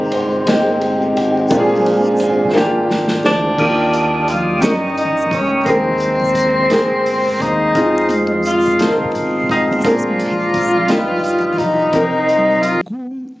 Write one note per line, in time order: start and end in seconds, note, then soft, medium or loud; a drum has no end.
0.00 0.44 C3 medium
0.00 0.11 G#3 medium
0.00 0.12 C4 medium
0.00 0.12 D#4 medium
0.00 0.44 D#4 medium
0.00 0.13 G4 medium
0.00 0.14 A#4 medium
0.12 1.13 G1 medium
0.12 0.48 C5 medium
0.12 ride soft
0.46 1.15 G#3 medium
0.46 0.79 G#3 soft
0.46 0.79 A#3 soft
0.46 1.15 C4 medium
0.46 0.80 C4 medium
0.46 1.16 D#4 medium
0.46 1.48 D#4 medium
0.46 1.55 G4 medium
0.46 1.16 G4 medium
0.46 snare loud
0.46 ride medium
0.81 ride soft
1.17 1.49 G#1 medium
1.17 ride soft
1.50 2.16 A#1 medium
1.50 2.51 A#2 medium
1.50 2.51 G#3 medium
1.50 2.18 A#3 medium
1.50 2.52 C4 medium
1.50 2.19 D4 medium
1.50 2.52 D4 medium
1.50 2.19 F4 medium
1.50 2.86 F4 medium
1.50 1.59 G4 medium
1.50 2.86 G#4 medium
1.50 kick loud
1.50 ride medium
1.60 2.23 G#4 medium
1.86 ride soft
2.20 3.21 G#1 loud
2.20 ride soft
2.54 3.22 A#3 medium
2.54 3.23 D4 medium
2.54 3.23 F4 medium
2.54 3.24 G4 medium
2.54 snare medium
2.91 snare medium
3.08 snare medium
3.24 3.56 D2 medium
3.24 3.55 G#3 soft
3.24 3.56 C4 soft
3.24 3.56 D4 medium
3.24 4.30 D4 loud
3.24 snare loud
3.57 4.59 D#2 medium
3.57 4.59 D#3 soft
3.57 4.27 A#3 medium
3.57 4.26 D4 medium
3.57 4.27 F4 medium
3.57 4.62 G4 medium
3.57 4.28 G4 medium
3.57 4.62 F5 soft
3.57 4.62 D6 soft
3.57 4.60 D#6 medium
3.57 kick medium
3.57 crash medium
3.93 closed hi-hat soft
4.28 4.65 F4 medium
4.28 closed hi-hat soft
4.61 5.28 G1 medium
4.61 5.63 G2 medium
4.61 5.30 C#4 medium
4.61 5.31 D#4 medium
4.61 4.98 D#4 medium
4.61 5.31 G4 medium
4.61 5.65 A#4 medium
4.61 5.32 A#4 medium
4.61 7.71 G5 soft
4.61 5.65 C#6 soft
4.61 5.65 D#6 medium
4.61 snare medium
4.61 closed hi-hat medium
4.97 5.30 D#4 medium
4.97 closed hi-hat soft
5.31 5.64 C#2 medium
5.31 5.65 C#4 medium
5.31 kick medium
5.31 closed hi-hat soft
5.65 6.67 D#2 medium
5.65 6.67 D#3 medium
5.65 10.84 G#3 medium
5.65 5.73 A#3 medium
5.65 7.44 C4 medium
5.65 6.35 G4 medium
5.65 6.35 G#4 medium
5.65 6.36 A#4 medium
5.65 7.72 A#5 medium
5.65 9.80 C6 medium
5.65 kick medium
5.65 closed hi-hat medium
5.71 6.37 C4 medium
6.00 closed hi-hat soft
6.35 closed hi-hat soft
6.70 7.37 G1 medium
6.70 6.77 A#3 medium
6.70 7.39 G4 medium
6.70 7.40 G#4 medium
6.70 7.40 A#4 medium
6.70 snare loud
6.70 closed hi-hat medium
6.76 7.42 C4 medium
7.06 closed hi-hat soft
7.40 7.72 D#2 medium
7.40 8.19 D#4 medium
7.40 kick medium
7.40 closed hi-hat medium
7.74 8.76 F2 medium
7.74 8.43 C4 medium
7.74 8.44 D#4 medium
7.74 8.45 F4 medium
7.74 8.45 G#4 medium
7.74 9.82 D#5 medium
7.74 9.82 F5 medium
7.74 kick medium
7.74 closed hi-hat medium
8.10 closed hi-hat soft
8.46 9.12 F4 medium
8.46 closed hi-hat soft
8.79 9.46 G#1 medium
8.79 9.48 C4 medium
8.79 9.48 D#4 medium
8.79 9.49 F4 medium
8.79 8.87 A4 medium
8.79 snare loud
8.79 closed hi-hat medium
8.89 9.53 A#4 medium
9.15 closed hi-hat soft
9.49 9.82 G#1 medium
9.49 9.66 D#4 medium
9.49 kick medium
9.49 closed hi-hat soft
9.83 10.85 A#1 medium
9.83 10.85 A#2 medium
9.83 10.52 C4 medium
9.83 10.53 D4 medium
9.83 11.60 F4 loud
9.83 10.53 G#4 medium
9.83 10.54 A#4 medium
9.83 10.88 D5 medium
9.83 10.88 A#5 medium
9.83 10.88 C6 medium
9.83 kick medium
9.83 closed hi-hat medium
10.19 closed hi-hat soft
10.54 kick medium
10.54 closed hi-hat soft
10.88 11.55 G1 medium
10.88 11.90 G2 medium
10.88 11.57 D#4 medium
10.88 11.58 F4 medium
10.88 12.81 G4 medium
10.88 11.58 G4 medium
10.88 10.97 A#4 medium
10.88 12.81 D#5 soft
10.88 11.93 F5 medium
10.88 11.93 B5 medium
10.88 snare loud
10.88 closed hi-hat medium
10.98 11.62 B4 medium
11.24 closed hi-hat soft
11.58 11.91 B1 medium
11.58 12.63 D#4 medium
11.58 kick medium
11.58 closed hi-hat soft
11.92 12.81 C2 medium
11.92 12.81 C3 medium
11.92 12.62 C4 medium
11.92 12.00 D4 soft
11.92 12.63 G4 medium
11.92 12.63 A#4 medium
11.92 12.81 A#5 soft
11.92 12.81 C6 medium
11.92 kick medium
11.92 closed hi-hat medium
12.01 12.66 D#4 medium
12.29 closed hi-hat soft
12.62 12.81 F4 medium
12.62 closed hi-hat soft